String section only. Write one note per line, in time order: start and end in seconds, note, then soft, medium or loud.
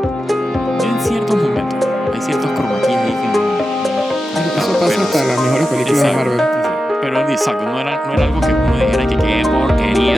0.03 6.10 C3 medium
0.03 4.06 F3 medium
0.03 6.10 G#3 medium
0.03 2.05 F4 medium
2.07 4.08 G5 medium
4.10 6.12 A#3 medium
4.10 6.12 D#4 medium
8.17 10.16 C3 medium
8.17 10.16 G3 medium
8.17 10.16 A#3 medium
8.17 10.16 D#4 medium